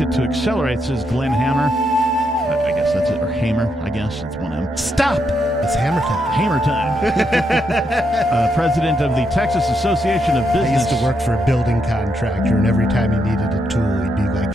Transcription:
Already playing: D2 B3 C4
1.26 A5
2.44 D5
3.82 D2
5.09 D5
5.63 F5
5.79 G5
5.92 A5
6.03 C6
6.14 B5
6.26 A5
6.83 G5
7.89 F5
9.00 E5
9.28 F5
12.38 G3
12.44 B3

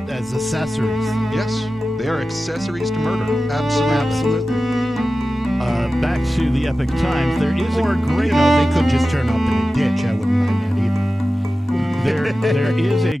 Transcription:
Already playing: F2
0.10 A1 A3 C4
0.35 A4
0.59 C4
0.83 A4
1.07 C4
1.32 A4
1.57 C4
1.81 A4
2.06 E3 C4
2.31 G4
2.56 A1 G3 C4
2.80 A3 A4
3.04 C4
3.28 B3 A4
3.52 C4 D4
3.76 A4
4.00 C4
4.24 A3 A4
4.48 B3 C4
4.72 G4
4.96 C2 A3 B3
5.21 G4
5.45 G3 B3
5.68 F3 G4
5.92 E3 B3
6.16 G4
6.40 B3
6.64 G4
6.89 E3 C4
7.12 G4
7.36 E2 G3 B3
7.60 A3 G4
7.84 B3
8.08 B3 G4
8.32 B3 D4
8.56 G4
8.73 D4
8.80 B3 C4
9.04 B3 G4
9.28 A3 B3
9.52 G4
9.74 G2 G3 B3
9.99 G4
10.23 B3
10.48 A3 G4
10.71 G3 B3
10.96 G4
11.20 B3
11.45 G4
11.69 F3 B3
11.94 G4
12.17 A2 A3 C4
12.41 B3 A4
12.66 C4
12.89 C4 A4

